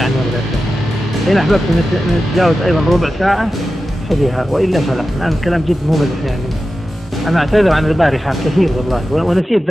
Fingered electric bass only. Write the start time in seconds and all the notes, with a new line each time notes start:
Already playing: A1
0.54 C2
1.14 A1
1.73 F1
2.09 A1
2.32 C2
2.92 D1
3.52 A1
4.11 A1
4.72 A#1
5.32 D1
5.92 A1
6.52 A1
7.12 A#1
7.71 D1
8.31 A1
8.91 A1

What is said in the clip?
عن يوم الأربعاء. فإن أحببتم نتجاوز أيضا ربع ساعة فبها وإلا فلا. الآن الكلام جد مو مزح يعني. أنا أعتذر عن البارحة كثير والله. ونسيت